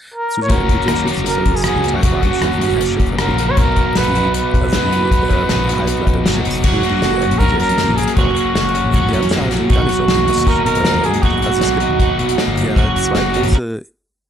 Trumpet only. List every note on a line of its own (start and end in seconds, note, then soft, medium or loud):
0.14 0.40 A#4 medium
0.42 0.53 C#5 medium
0.52 1.09 A#4 medium
1.27 1.57 A#4 medium
1.55 1.64 G#4 medium
1.65 1.96 G#4 medium
1.94 2.03 F#4 medium
2.04 2.77 F#4 medium
3.20 3.46 A#4 medium
3.48 3.60 C#5 medium
3.59 3.99 A#4 medium
3.97 4.35 B4 medium
4.35 6.22 B4 medium
6.64 7.40 F#4 medium
7.39 7.58 A#4 medium
7.59 7.98 A#4 medium
7.97 8.15 G#4 medium
8.16 9.27 F#4 medium
9.70 10.49 F#4 medium
10.48 10.65 A#4 medium
10.65 11.07 A#4 medium
11.05 11.24 G#4 medium
11.23 12.38 F#4 medium
12.76 13.49 F#4 medium
13.55 13.60 A#4 medium